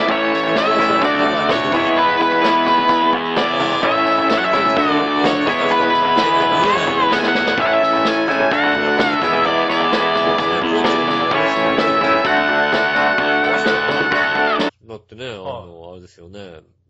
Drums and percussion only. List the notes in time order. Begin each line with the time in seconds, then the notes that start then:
0.08 kick, floor tom, tambourine
0.35 tambourine
0.43 floor tom
0.55 snare, tambourine
0.78 floor tom, mid tom, tambourine
0.89 mid tom
0.94 tambourine
1.01 kick, floor tom, tambourine
1.13 floor tom
1.25 floor tom
1.40 tambourine
1.49 snare, floor tom, mid tom, tambourine
1.63 tambourine
1.72 kick, floor tom, tambourine
1.85 floor tom, tambourine
1.96 floor tom, tambourine
2.21 tambourine
2.31 floor tom, tambourine
2.44 snare, tambourine
2.66 floor tom, mid tom, tambourine
2.78 mid tom
2.89 kick, floor tom, tambourine
3.01 floor tom
3.13 kick, floor tom
3.25 tambourine
3.36 snare, floor tom, mid tom, tambourine
3.60 floor tom, mid tom, tambourine
3.71 floor tom, tambourine
3.83 kick, floor tom, tambourine
4.06 tambourine
4.18 floor tom, tambourine
4.29 snare, tambourine
4.53 floor tom, mid tom, tambourine
4.65 mid tom
4.77 kick, floor tom, tambourine
4.89 floor tom, tambourine
5.00 floor tom
5.14 tambourine
5.24 snare, floor tom, mid tom, tambourine
5.47 kick, floor tom, tambourine
5.59 floor tom, tambourine
5.70 floor tom, tambourine
5.82 tambourine
5.95 tambourine
6.05 floor tom, tambourine
6.17 snare, tambourine
6.40 floor tom, mid tom, tambourine
6.51 mid tom, tambourine
6.63 kick, floor tom, tambourine
6.75 floor tom, tambourine
6.87 kick, floor tom, tambourine
7.02 tambourine
7.11 snare, tambourine
7.23 snare, tambourine
7.35 snare, tambourine
7.47 snare
7.57 kick, floor tom
7.62 tambourine
7.84 tambourine
7.93 floor tom, tambourine
8.05 snare, tambourine
8.28 floor tom, mid tom, tambourine
8.40 mid tom, tambourine
8.51 kick, floor tom, tambourine
8.63 floor tom, tambourine
8.75 floor tom
8.89 tambourine
8.98 snare, floor tom, mid tom, tambourine
9.22 kick, floor tom, tambourine
9.33 floor tom, tambourine
9.45 floor tom, tambourine
9.71 tambourine
9.80 floor tom
9.92 snare, tambourine
10.15 floor tom, mid tom, tambourine
10.27 mid tom
10.38 kick, floor tom, tambourine
10.50 floor tom
10.61 kick, floor tom
10.75 tambourine
10.84 snare, floor tom, mid tom, tambourine
10.98 tambourine
11.07 floor tom, mid tom, tambourine
11.20 floor tom
11.31 kick, floor tom, tambourine
11.56 tambourine
11.66 floor tom, tambourine
11.78 snare, tambourine
12.01 floor tom, mid tom, tambourine
12.13 mid tom
12.25 kick, floor tom, tambourine
12.37 floor tom
12.49 floor tom
12.72 snare, floor tom, mid tom, tambourine
12.86 tambourine
12.96 floor tom, tambourine
13.07 floor tom, tambourine
13.18 kick, floor tom, tambourine
13.32 tambourine
13.44 tambourine
13.53 floor tom, tambourine
13.66 snare, tambourine
13.79 tambourine
13.88 floor tom, mid tom, tambourine
14.00 mid tom
14.11 kick, floor tom, tambourine
14.24 floor tom, tambourine
14.35 kick, floor tom, tambourine
14.49 tambourine
14.59 snare, tambourine